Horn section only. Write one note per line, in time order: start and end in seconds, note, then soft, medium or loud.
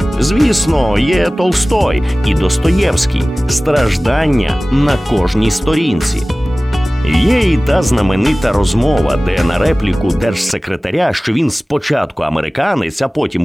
0.00 1.49 A3 medium
0.00 1.49 C#4 medium
0.00 1.49 G#4 loud
1.81 3.73 D4 medium
1.81 3.73 F#4 medium
1.81 3.73 A4 loud
4.05 5.98 F#4 medium
4.05 5.98 G#4 medium
4.05 5.98 B4 loud
6.30 8.22 D4 medium
6.30 8.22 F#4 medium
6.30 8.22 A4 loud
8.54 10.46 A3 medium
8.54 10.46 C#4 loud
8.54 10.46 G#4 loud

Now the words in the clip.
Звісно, є Толстой і Достоєвський страждання на кожній сторінці. Є і та знаменита розмова, де на репліку держсекретаря, що він спочатку американець, а потім